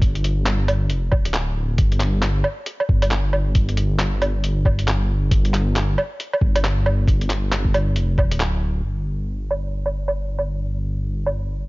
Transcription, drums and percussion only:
0.02 kick loud
0.02 closed hi-hat medium
0.15 closed hi-hat soft
0.24 closed hi-hat medium
0.46 clap loud
0.46 closed hi-hat medium
0.68 closed hi-hat soft
0.68 low woodblock medium
0.90 closed hi-hat medium
1.12 kick loud
1.12 low woodblock soft
1.25 closed hi-hat medium
1.34 clap loud
1.34 closed hi-hat medium
1.78 kick loud
1.78 closed hi-hat medium
1.92 closed hi-hat soft
2.00 clap medium
2.00 closed hi-hat medium
2.22 clap loud
2.22 closed hi-hat medium
2.44 low woodblock medium
2.66 closed hi-hat medium
2.80 low woodblock medium
2.89 kick loud
3.02 closed hi-hat medium
3.02 low woodblock medium
3.11 clap loud
3.11 closed hi-hat medium
3.33 low woodblock medium
3.55 kick loud
3.55 closed hi-hat medium
3.69 closed hi-hat soft
3.77 closed hi-hat medium
3.99 clap loud
3.99 closed hi-hat medium
4.22 closed hi-hat soft
4.22 low woodblock medium
4.44 closed hi-hat medium
4.65 kick loud
4.65 low woodblock medium
4.79 closed hi-hat medium
4.88 clap loud
4.88 closed hi-hat medium
5.31 kick loud
5.31 closed hi-hat medium
5.45 closed hi-hat soft
5.54 clap medium
5.54 closed hi-hat medium
5.76 clap loud
5.76 closed hi-hat medium
5.98 low woodblock medium
6.20 closed hi-hat medium
6.33 low woodblock medium
6.41 kick loud
6.56 closed hi-hat medium
6.56 low woodblock medium
6.65 clap loud
6.65 closed hi-hat medium
6.86 low woodblock medium
7.08 kick loud
7.08 closed hi-hat medium
7.21 closed hi-hat soft
7.30 clap medium
7.30 closed hi-hat medium
7.52 clap loud
7.52 closed hi-hat medium
7.65 kick medium
7.74 closed hi-hat soft
7.74 low woodblock medium
7.96 closed hi-hat medium
8.18 kick loud
8.18 low woodblock medium
8.31 closed hi-hat medium
8.40 clap loud
8.40 closed hi-hat medium
9.51 low woodblock medium
9.86 low woodblock soft
10.08 low woodblock medium
10.39 low woodblock soft
11.26 low woodblock medium

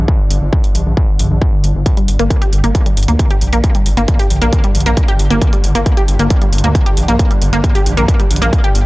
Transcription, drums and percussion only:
0.08 kick loud
0.30 open hi-hat loud
0.53 kick loud
0.64 open hi-hat medium
0.75 open hi-hat loud
0.97 kick loud
1.19 open hi-hat loud
1.42 kick loud
1.64 open hi-hat medium
1.86 kick loud
1.86 closed hi-hat medium
1.97 closed hi-hat medium
2.08 open hi-hat loud
2.19 closed hi-hat soft
2.30 kick loud
2.30 closed hi-hat medium
2.42 closed hi-hat medium
2.53 open hi-hat loud
2.64 closed hi-hat medium
2.75 kick loud
2.75 closed hi-hat medium
2.86 closed hi-hat medium
2.97 open hi-hat loud
3.03 closed hi-hat medium
3.08 closed hi-hat medium
3.19 kick loud
3.19 closed hi-hat medium
3.30 closed hi-hat medium
3.41 open hi-hat loud
3.53 closed hi-hat medium
3.64 kick loud
3.64 closed hi-hat medium
3.75 closed hi-hat medium
3.86 open hi-hat loud
3.97 closed hi-hat medium
4.08 kick loud
4.08 closed hi-hat medium
4.19 open hi-hat medium
4.30 open hi-hat loud
4.42 closed hi-hat medium
4.53 kick loud
4.53 closed hi-hat medium
4.64 closed hi-hat medium
4.75 open hi-hat loud
4.80 closed hi-hat medium
4.86 closed hi-hat medium
4.97 kick loud
4.97 closed hi-hat medium
5.08 closed hi-hat medium
5.19 open hi-hat loud
5.31 closed hi-hat medium
5.42 kick loud
5.42 closed hi-hat medium
5.53 closed hi-hat medium
5.64 open hi-hat loud
5.75 closed hi-hat medium
5.86 kick loud
5.86 closed hi-hat medium
5.97 closed hi-hat medium
6.08 open hi-hat loud
6.19 closed hi-hat medium
6.30 kick loud
6.30 closed hi-hat medium
6.42 closed hi-hat medium
6.53 open hi-hat loud
6.58 closed hi-hat medium
6.64 closed hi-hat medium
6.75 kick loud
6.75 closed hi-hat medium
6.86 closed hi-hat medium
6.97 open hi-hat loud
7.08 closed hi-hat medium
7.19 kick loud
7.19 closed hi-hat medium
7.31 closed hi-hat soft
7.42 open hi-hat loud
7.53 closed hi-hat soft
7.64 kick loud
7.64 closed hi-hat medium
7.75 open hi-hat medium
7.86 open hi-hat loud
7.97 closed hi-hat medium
8.08 kick loud
8.08 closed hi-hat medium
8.20 closed hi-hat soft
8.31 open hi-hat loud
8.36 closed hi-hat medium
8.42 closed hi-hat medium
8.53 kick loud
8.53 closed hi-hat medium
8.64 closed hi-hat medium
8.75 open hi-hat loud

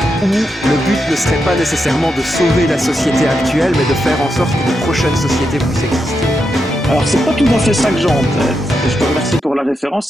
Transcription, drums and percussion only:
0.01 kick loud
0.01 crash medium
0.17 crash medium
0.32 crash medium
0.48 crash medium
0.63 snare loud
0.63 crash medium
0.79 crash medium
0.95 crash medium
1.11 crash medium
1.25 kick loud
1.25 crash medium
1.41 crash medium
1.57 crash medium
1.73 crash medium
1.88 snare loud
1.88 crash medium
2.03 crash medium
2.19 crash medium
2.35 crash medium
2.50 kick loud
2.50 snare medium
2.66 snare medium
2.81 snare medium
2.96 snare medium
3.13 snare medium
3.28 snare medium
3.43 snare loud
3.59 snare medium
3.74 kick loud
3.74 crash loud
3.90 kick medium
4.05 snare loud
4.05 open hi-hat medium
4.36 kick loud
4.36 open hi-hat medium
4.52 kick medium
4.66 snare loud
4.66 open hi-hat medium
4.97 kick loud
4.97 open hi-hat medium
5.14 kick medium
5.29 snare loud
5.29 open hi-hat medium
5.60 kick loud
5.60 open hi-hat medium
5.76 kick medium
5.91 snare loud
5.91 open hi-hat medium
6.22 kick loud
6.22 open hi-hat medium
6.38 kick medium
6.54 snare loud
6.54 open hi-hat medium
6.85 kick loud
6.85 open hi-hat medium
7.00 kick medium
7.15 snare loud
7.15 open hi-hat medium
7.46 kick loud
7.46 open hi-hat medium
7.62 kick medium
7.78 snare loud
7.78 open hi-hat medium
8.08 kick loud
8.08 open hi-hat medium
8.24 kick medium
8.39 snare loud
8.39 open hi-hat medium
8.70 kick loud
8.70 crash loud
8.85 kick medium
9.00 snare loud
9.00 open hi-hat medium
9.32 kick loud
9.32 open hi-hat medium

